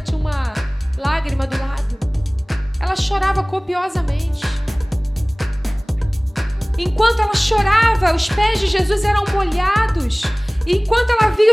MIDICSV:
0, 0, Header, 1, 3, 480
1, 0, Start_track
1, 0, Tempo, 483871
1, 81, Time_signature, 4, 2, 24, 8
1, 11267, End_track
2, 0, Start_track
2, 0, Title_t, "Sub bass"
2, 0, Program_c, 0, 38
2, 208, Note_on_c, 0, 36, 97
2, 278, Note_off_c, 0, 36, 0
2, 321, Note_on_c, 0, 36, 91
2, 475, Note_off_c, 0, 36, 0
2, 802, Note_on_c, 0, 36, 96
2, 955, Note_off_c, 0, 36, 0
2, 1281, Note_on_c, 0, 36, 86
2, 1435, Note_off_c, 0, 36, 0
2, 1761, Note_on_c, 0, 31, 99
2, 1915, Note_off_c, 0, 31, 0
2, 2127, Note_on_c, 0, 36, 100
2, 2198, Note_off_c, 0, 36, 0
2, 2242, Note_on_c, 0, 36, 88
2, 2395, Note_off_c, 0, 36, 0
2, 2722, Note_on_c, 0, 36, 94
2, 2875, Note_off_c, 0, 36, 0
2, 3202, Note_on_c, 0, 34, 86
2, 3355, Note_off_c, 0, 34, 0
2, 4047, Note_on_c, 0, 36, 99
2, 4118, Note_off_c, 0, 36, 0
2, 4161, Note_on_c, 0, 36, 89
2, 4315, Note_off_c, 0, 36, 0
2, 4641, Note_on_c, 0, 36, 94
2, 4795, Note_off_c, 0, 36, 0
2, 5121, Note_on_c, 0, 36, 84
2, 5275, Note_off_c, 0, 36, 0
2, 5601, Note_on_c, 0, 31, 95
2, 5755, Note_off_c, 0, 31, 0
2, 5967, Note_on_c, 0, 36, 100
2, 6038, Note_off_c, 0, 36, 0
2, 6081, Note_on_c, 0, 36, 88
2, 6235, Note_off_c, 0, 36, 0
2, 6561, Note_on_c, 0, 36, 96
2, 6715, Note_off_c, 0, 36, 0
2, 7042, Note_on_c, 0, 36, 85
2, 7195, Note_off_c, 0, 36, 0
2, 7521, Note_on_c, 0, 31, 95
2, 7675, Note_off_c, 0, 31, 0
2, 7887, Note_on_c, 0, 36, 96
2, 7958, Note_off_c, 0, 36, 0
2, 8001, Note_on_c, 0, 36, 91
2, 8155, Note_off_c, 0, 36, 0
2, 8482, Note_on_c, 0, 36, 97
2, 8635, Note_off_c, 0, 36, 0
2, 8961, Note_on_c, 0, 36, 87
2, 9115, Note_off_c, 0, 36, 0
2, 9441, Note_on_c, 0, 31, 96
2, 9595, Note_off_c, 0, 31, 0
2, 9808, Note_on_c, 0, 36, 99
2, 9878, Note_off_c, 0, 36, 0
2, 9921, Note_on_c, 0, 36, 89
2, 10075, Note_off_c, 0, 36, 0
2, 10402, Note_on_c, 0, 36, 95
2, 10555, Note_off_c, 0, 36, 0
2, 10881, Note_on_c, 0, 36, 85
2, 11035, Note_off_c, 0, 36, 0
2, 11267, End_track
3, 0, Start_track
3, 0, Title_t, "Drums"
3, 80, Note_on_c, 9, 42, 66
3, 81, Note_on_c, 9, 36, 111
3, 179, Note_off_c, 9, 42, 0
3, 181, Note_off_c, 9, 36, 0
3, 207, Note_on_c, 9, 45, 83
3, 306, Note_off_c, 9, 45, 0
3, 320, Note_on_c, 9, 46, 102
3, 420, Note_off_c, 9, 46, 0
3, 446, Note_on_c, 9, 42, 52
3, 546, Note_off_c, 9, 42, 0
3, 560, Note_on_c, 9, 42, 66
3, 561, Note_on_c, 9, 36, 111
3, 561, Note_on_c, 9, 39, 115
3, 659, Note_off_c, 9, 42, 0
3, 661, Note_off_c, 9, 36, 0
3, 661, Note_off_c, 9, 39, 0
3, 800, Note_on_c, 9, 46, 97
3, 899, Note_off_c, 9, 46, 0
3, 926, Note_on_c, 9, 42, 55
3, 1026, Note_off_c, 9, 42, 0
3, 1040, Note_on_c, 9, 42, 63
3, 1041, Note_on_c, 9, 36, 110
3, 1139, Note_off_c, 9, 42, 0
3, 1141, Note_off_c, 9, 36, 0
3, 1280, Note_on_c, 9, 45, 80
3, 1280, Note_on_c, 9, 46, 100
3, 1379, Note_off_c, 9, 45, 0
3, 1379, Note_off_c, 9, 46, 0
3, 1406, Note_on_c, 9, 42, 54
3, 1505, Note_off_c, 9, 42, 0
3, 1520, Note_on_c, 9, 46, 56
3, 1521, Note_on_c, 9, 36, 112
3, 1522, Note_on_c, 9, 39, 114
3, 1620, Note_off_c, 9, 46, 0
3, 1621, Note_off_c, 9, 36, 0
3, 1621, Note_off_c, 9, 39, 0
3, 1760, Note_on_c, 9, 46, 105
3, 1860, Note_off_c, 9, 46, 0
3, 1886, Note_on_c, 9, 42, 53
3, 1985, Note_off_c, 9, 42, 0
3, 2000, Note_on_c, 9, 42, 67
3, 2002, Note_on_c, 9, 36, 113
3, 2099, Note_off_c, 9, 42, 0
3, 2101, Note_off_c, 9, 36, 0
3, 2127, Note_on_c, 9, 45, 86
3, 2127, Note_on_c, 9, 46, 59
3, 2226, Note_off_c, 9, 45, 0
3, 2226, Note_off_c, 9, 46, 0
3, 2241, Note_on_c, 9, 46, 98
3, 2340, Note_off_c, 9, 46, 0
3, 2367, Note_on_c, 9, 42, 54
3, 2467, Note_off_c, 9, 42, 0
3, 2481, Note_on_c, 9, 42, 65
3, 2482, Note_on_c, 9, 36, 111
3, 2483, Note_on_c, 9, 39, 117
3, 2580, Note_off_c, 9, 42, 0
3, 2581, Note_off_c, 9, 36, 0
3, 2582, Note_off_c, 9, 39, 0
3, 2721, Note_on_c, 9, 46, 99
3, 2821, Note_off_c, 9, 46, 0
3, 2848, Note_on_c, 9, 42, 54
3, 2947, Note_off_c, 9, 42, 0
3, 2962, Note_on_c, 9, 36, 111
3, 2962, Note_on_c, 9, 42, 67
3, 3061, Note_off_c, 9, 36, 0
3, 3061, Note_off_c, 9, 42, 0
3, 3201, Note_on_c, 9, 46, 100
3, 3300, Note_off_c, 9, 46, 0
3, 3327, Note_on_c, 9, 42, 52
3, 3327, Note_on_c, 9, 45, 84
3, 3427, Note_off_c, 9, 42, 0
3, 3427, Note_off_c, 9, 45, 0
3, 3921, Note_on_c, 9, 42, 84
3, 3922, Note_on_c, 9, 36, 117
3, 3929, Note_on_c, 9, 69, 45
3, 4021, Note_off_c, 9, 36, 0
3, 4021, Note_off_c, 9, 42, 0
3, 4028, Note_off_c, 9, 69, 0
3, 4048, Note_on_c, 9, 37, 61
3, 4048, Note_on_c, 9, 42, 56
3, 4048, Note_on_c, 9, 45, 91
3, 4147, Note_off_c, 9, 37, 0
3, 4147, Note_off_c, 9, 42, 0
3, 4147, Note_off_c, 9, 45, 0
3, 4161, Note_on_c, 9, 46, 105
3, 4168, Note_on_c, 9, 69, 79
3, 4260, Note_off_c, 9, 46, 0
3, 4267, Note_off_c, 9, 69, 0
3, 4294, Note_on_c, 9, 69, 33
3, 4393, Note_off_c, 9, 69, 0
3, 4401, Note_on_c, 9, 36, 120
3, 4401, Note_on_c, 9, 42, 79
3, 4402, Note_on_c, 9, 39, 123
3, 4408, Note_on_c, 9, 69, 44
3, 4500, Note_off_c, 9, 36, 0
3, 4500, Note_off_c, 9, 42, 0
3, 4501, Note_off_c, 9, 39, 0
3, 4507, Note_off_c, 9, 69, 0
3, 4527, Note_on_c, 9, 42, 55
3, 4626, Note_off_c, 9, 42, 0
3, 4641, Note_on_c, 9, 36, 62
3, 4641, Note_on_c, 9, 38, 59
3, 4641, Note_on_c, 9, 46, 107
3, 4648, Note_on_c, 9, 69, 76
3, 4740, Note_off_c, 9, 36, 0
3, 4740, Note_off_c, 9, 38, 0
3, 4740, Note_off_c, 9, 46, 0
3, 4747, Note_off_c, 9, 69, 0
3, 4766, Note_on_c, 9, 37, 40
3, 4766, Note_on_c, 9, 42, 39
3, 4774, Note_on_c, 9, 69, 33
3, 4866, Note_off_c, 9, 37, 0
3, 4866, Note_off_c, 9, 42, 0
3, 4873, Note_off_c, 9, 69, 0
3, 4880, Note_on_c, 9, 42, 81
3, 4881, Note_on_c, 9, 36, 120
3, 4887, Note_on_c, 9, 69, 44
3, 4979, Note_off_c, 9, 42, 0
3, 4980, Note_off_c, 9, 36, 0
3, 4987, Note_off_c, 9, 69, 0
3, 5007, Note_on_c, 9, 42, 55
3, 5014, Note_on_c, 9, 69, 31
3, 5106, Note_off_c, 9, 42, 0
3, 5113, Note_off_c, 9, 69, 0
3, 5121, Note_on_c, 9, 45, 87
3, 5121, Note_on_c, 9, 46, 107
3, 5128, Note_on_c, 9, 69, 80
3, 5220, Note_off_c, 9, 45, 0
3, 5220, Note_off_c, 9, 46, 0
3, 5227, Note_off_c, 9, 69, 0
3, 5247, Note_on_c, 9, 42, 39
3, 5254, Note_on_c, 9, 69, 33
3, 5346, Note_off_c, 9, 42, 0
3, 5353, Note_off_c, 9, 69, 0
3, 5361, Note_on_c, 9, 36, 118
3, 5361, Note_on_c, 9, 37, 61
3, 5361, Note_on_c, 9, 42, 84
3, 5362, Note_on_c, 9, 39, 127
3, 5368, Note_on_c, 9, 69, 45
3, 5460, Note_off_c, 9, 36, 0
3, 5460, Note_off_c, 9, 37, 0
3, 5460, Note_off_c, 9, 42, 0
3, 5461, Note_off_c, 9, 39, 0
3, 5467, Note_off_c, 9, 69, 0
3, 5487, Note_on_c, 9, 42, 54
3, 5586, Note_off_c, 9, 42, 0
3, 5601, Note_on_c, 9, 38, 62
3, 5601, Note_on_c, 9, 46, 111
3, 5608, Note_on_c, 9, 69, 81
3, 5700, Note_off_c, 9, 38, 0
3, 5700, Note_off_c, 9, 46, 0
3, 5707, Note_off_c, 9, 69, 0
3, 5734, Note_on_c, 9, 69, 33
3, 5833, Note_off_c, 9, 69, 0
3, 5840, Note_on_c, 9, 42, 80
3, 5841, Note_on_c, 9, 36, 122
3, 5847, Note_on_c, 9, 69, 43
3, 5940, Note_off_c, 9, 36, 0
3, 5940, Note_off_c, 9, 42, 0
3, 5947, Note_off_c, 9, 69, 0
3, 5967, Note_on_c, 9, 37, 63
3, 5967, Note_on_c, 9, 42, 56
3, 5967, Note_on_c, 9, 45, 90
3, 6066, Note_off_c, 9, 37, 0
3, 6066, Note_off_c, 9, 42, 0
3, 6066, Note_off_c, 9, 45, 0
3, 6081, Note_on_c, 9, 46, 109
3, 6088, Note_on_c, 9, 69, 75
3, 6180, Note_off_c, 9, 46, 0
3, 6187, Note_off_c, 9, 69, 0
3, 6214, Note_on_c, 9, 69, 32
3, 6313, Note_off_c, 9, 69, 0
3, 6321, Note_on_c, 9, 36, 126
3, 6321, Note_on_c, 9, 42, 78
3, 6322, Note_on_c, 9, 39, 122
3, 6328, Note_on_c, 9, 69, 42
3, 6420, Note_off_c, 9, 36, 0
3, 6420, Note_off_c, 9, 42, 0
3, 6421, Note_off_c, 9, 39, 0
3, 6427, Note_off_c, 9, 69, 0
3, 6446, Note_on_c, 9, 42, 56
3, 6545, Note_off_c, 9, 42, 0
3, 6560, Note_on_c, 9, 46, 111
3, 6561, Note_on_c, 9, 36, 64
3, 6568, Note_on_c, 9, 69, 72
3, 6660, Note_off_c, 9, 36, 0
3, 6660, Note_off_c, 9, 46, 0
3, 6667, Note_off_c, 9, 69, 0
3, 6687, Note_on_c, 9, 37, 40
3, 6687, Note_on_c, 9, 42, 37
3, 6694, Note_on_c, 9, 69, 33
3, 6786, Note_off_c, 9, 37, 0
3, 6786, Note_off_c, 9, 42, 0
3, 6794, Note_off_c, 9, 69, 0
3, 6800, Note_on_c, 9, 42, 79
3, 6801, Note_on_c, 9, 36, 126
3, 6808, Note_on_c, 9, 69, 43
3, 6900, Note_off_c, 9, 36, 0
3, 6900, Note_off_c, 9, 42, 0
3, 6907, Note_off_c, 9, 69, 0
3, 6927, Note_on_c, 9, 42, 55
3, 6934, Note_on_c, 9, 69, 30
3, 7027, Note_off_c, 9, 42, 0
3, 7034, Note_off_c, 9, 69, 0
3, 7041, Note_on_c, 9, 46, 109
3, 7048, Note_on_c, 9, 69, 73
3, 7140, Note_off_c, 9, 46, 0
3, 7147, Note_off_c, 9, 69, 0
3, 7167, Note_on_c, 9, 42, 37
3, 7174, Note_on_c, 9, 69, 32
3, 7266, Note_off_c, 9, 42, 0
3, 7273, Note_off_c, 9, 69, 0
3, 7280, Note_on_c, 9, 37, 63
3, 7280, Note_on_c, 9, 42, 81
3, 7280, Note_on_c, 9, 45, 98
3, 7281, Note_on_c, 9, 36, 127
3, 7282, Note_on_c, 9, 39, 127
3, 7288, Note_on_c, 9, 69, 42
3, 7380, Note_off_c, 9, 37, 0
3, 7380, Note_off_c, 9, 42, 0
3, 7380, Note_off_c, 9, 45, 0
3, 7381, Note_off_c, 9, 36, 0
3, 7381, Note_off_c, 9, 39, 0
3, 7387, Note_off_c, 9, 69, 0
3, 7407, Note_on_c, 9, 42, 53
3, 7506, Note_off_c, 9, 42, 0
3, 7520, Note_on_c, 9, 38, 62
3, 7520, Note_on_c, 9, 45, 100
3, 7520, Note_on_c, 9, 46, 113
3, 7527, Note_on_c, 9, 69, 80
3, 7619, Note_off_c, 9, 38, 0
3, 7619, Note_off_c, 9, 45, 0
3, 7619, Note_off_c, 9, 46, 0
3, 7626, Note_off_c, 9, 69, 0
3, 7653, Note_on_c, 9, 69, 33
3, 7753, Note_off_c, 9, 69, 0
3, 7761, Note_on_c, 9, 36, 125
3, 7761, Note_on_c, 9, 42, 78
3, 7768, Note_on_c, 9, 69, 43
3, 7860, Note_off_c, 9, 42, 0
3, 7861, Note_off_c, 9, 36, 0
3, 7867, Note_off_c, 9, 69, 0
3, 7887, Note_on_c, 9, 37, 64
3, 7887, Note_on_c, 9, 42, 54
3, 7887, Note_on_c, 9, 45, 87
3, 7986, Note_off_c, 9, 37, 0
3, 7986, Note_off_c, 9, 42, 0
3, 7986, Note_off_c, 9, 45, 0
3, 8001, Note_on_c, 9, 46, 110
3, 8008, Note_on_c, 9, 69, 76
3, 8100, Note_off_c, 9, 46, 0
3, 8107, Note_off_c, 9, 69, 0
3, 8134, Note_on_c, 9, 69, 31
3, 8233, Note_off_c, 9, 69, 0
3, 8241, Note_on_c, 9, 36, 124
3, 8241, Note_on_c, 9, 42, 77
3, 8242, Note_on_c, 9, 39, 119
3, 8248, Note_on_c, 9, 69, 41
3, 8340, Note_off_c, 9, 36, 0
3, 8340, Note_off_c, 9, 42, 0
3, 8341, Note_off_c, 9, 39, 0
3, 8347, Note_off_c, 9, 69, 0
3, 8367, Note_on_c, 9, 42, 52
3, 8466, Note_off_c, 9, 42, 0
3, 8481, Note_on_c, 9, 36, 64
3, 8481, Note_on_c, 9, 38, 63
3, 8481, Note_on_c, 9, 46, 111
3, 8488, Note_on_c, 9, 69, 73
3, 8580, Note_off_c, 9, 38, 0
3, 8580, Note_off_c, 9, 46, 0
3, 8581, Note_off_c, 9, 36, 0
3, 8587, Note_off_c, 9, 69, 0
3, 8607, Note_on_c, 9, 37, 42
3, 8607, Note_on_c, 9, 42, 37
3, 8615, Note_on_c, 9, 69, 33
3, 8707, Note_off_c, 9, 37, 0
3, 8707, Note_off_c, 9, 42, 0
3, 8714, Note_off_c, 9, 69, 0
3, 8721, Note_on_c, 9, 36, 127
3, 8721, Note_on_c, 9, 42, 77
3, 8728, Note_on_c, 9, 69, 41
3, 8820, Note_off_c, 9, 36, 0
3, 8820, Note_off_c, 9, 42, 0
3, 8828, Note_off_c, 9, 69, 0
3, 8847, Note_on_c, 9, 42, 51
3, 8854, Note_on_c, 9, 69, 31
3, 8946, Note_off_c, 9, 42, 0
3, 8953, Note_off_c, 9, 69, 0
3, 8960, Note_on_c, 9, 45, 86
3, 8960, Note_on_c, 9, 46, 108
3, 8967, Note_on_c, 9, 69, 74
3, 9060, Note_off_c, 9, 45, 0
3, 9060, Note_off_c, 9, 46, 0
3, 9067, Note_off_c, 9, 69, 0
3, 9087, Note_on_c, 9, 42, 36
3, 9094, Note_on_c, 9, 69, 32
3, 9186, Note_off_c, 9, 42, 0
3, 9193, Note_off_c, 9, 69, 0
3, 9201, Note_on_c, 9, 36, 123
3, 9201, Note_on_c, 9, 37, 62
3, 9201, Note_on_c, 9, 42, 77
3, 9202, Note_on_c, 9, 39, 120
3, 9208, Note_on_c, 9, 69, 43
3, 9300, Note_off_c, 9, 36, 0
3, 9300, Note_off_c, 9, 37, 0
3, 9300, Note_off_c, 9, 42, 0
3, 9301, Note_off_c, 9, 39, 0
3, 9307, Note_off_c, 9, 69, 0
3, 9327, Note_on_c, 9, 42, 51
3, 9426, Note_off_c, 9, 42, 0
3, 9441, Note_on_c, 9, 38, 66
3, 9441, Note_on_c, 9, 46, 115
3, 9448, Note_on_c, 9, 69, 75
3, 9540, Note_off_c, 9, 38, 0
3, 9540, Note_off_c, 9, 46, 0
3, 9547, Note_off_c, 9, 69, 0
3, 9574, Note_on_c, 9, 69, 32
3, 9673, Note_off_c, 9, 69, 0
3, 9681, Note_on_c, 9, 36, 126
3, 9681, Note_on_c, 9, 42, 77
3, 9688, Note_on_c, 9, 69, 43
3, 9780, Note_off_c, 9, 36, 0
3, 9780, Note_off_c, 9, 42, 0
3, 9787, Note_off_c, 9, 69, 0
3, 9807, Note_on_c, 9, 37, 63
3, 9807, Note_on_c, 9, 42, 50
3, 9807, Note_on_c, 9, 45, 86
3, 9906, Note_off_c, 9, 37, 0
3, 9906, Note_off_c, 9, 42, 0
3, 9906, Note_off_c, 9, 45, 0
3, 9921, Note_on_c, 9, 46, 111
3, 9928, Note_on_c, 9, 69, 79
3, 10020, Note_off_c, 9, 46, 0
3, 10027, Note_off_c, 9, 69, 0
3, 10054, Note_on_c, 9, 69, 34
3, 10153, Note_off_c, 9, 69, 0
3, 10161, Note_on_c, 9, 36, 124
3, 10161, Note_on_c, 9, 42, 73
3, 10162, Note_on_c, 9, 39, 118
3, 10168, Note_on_c, 9, 69, 42
3, 10260, Note_off_c, 9, 42, 0
3, 10261, Note_off_c, 9, 36, 0
3, 10261, Note_off_c, 9, 39, 0
3, 10267, Note_off_c, 9, 69, 0
3, 10286, Note_on_c, 9, 42, 51
3, 10386, Note_off_c, 9, 42, 0
3, 10400, Note_on_c, 9, 46, 105
3, 10401, Note_on_c, 9, 36, 63
3, 10407, Note_on_c, 9, 69, 72
3, 10499, Note_off_c, 9, 46, 0
3, 10501, Note_off_c, 9, 36, 0
3, 10506, Note_off_c, 9, 69, 0
3, 10527, Note_on_c, 9, 37, 41
3, 10527, Note_on_c, 9, 42, 36
3, 10534, Note_on_c, 9, 69, 33
3, 10626, Note_off_c, 9, 37, 0
3, 10626, Note_off_c, 9, 42, 0
3, 10633, Note_off_c, 9, 69, 0
3, 10641, Note_on_c, 9, 36, 124
3, 10641, Note_on_c, 9, 42, 74
3, 10648, Note_on_c, 9, 69, 41
3, 10740, Note_off_c, 9, 36, 0
3, 10740, Note_off_c, 9, 42, 0
3, 10747, Note_off_c, 9, 69, 0
3, 10766, Note_on_c, 9, 42, 51
3, 10774, Note_on_c, 9, 69, 31
3, 10866, Note_off_c, 9, 42, 0
3, 10873, Note_off_c, 9, 69, 0
3, 10880, Note_on_c, 9, 46, 110
3, 10887, Note_on_c, 9, 69, 75
3, 10979, Note_off_c, 9, 46, 0
3, 10986, Note_off_c, 9, 69, 0
3, 11007, Note_on_c, 9, 42, 35
3, 11014, Note_on_c, 9, 69, 33
3, 11106, Note_off_c, 9, 42, 0
3, 11113, Note_off_c, 9, 69, 0
3, 11121, Note_on_c, 9, 37, 60
3, 11121, Note_on_c, 9, 42, 76
3, 11121, Note_on_c, 9, 45, 94
3, 11122, Note_on_c, 9, 36, 123
3, 11122, Note_on_c, 9, 39, 117
3, 11128, Note_on_c, 9, 69, 45
3, 11220, Note_off_c, 9, 37, 0
3, 11220, Note_off_c, 9, 42, 0
3, 11220, Note_off_c, 9, 45, 0
3, 11221, Note_off_c, 9, 36, 0
3, 11221, Note_off_c, 9, 39, 0
3, 11227, Note_off_c, 9, 69, 0
3, 11267, End_track
0, 0, End_of_file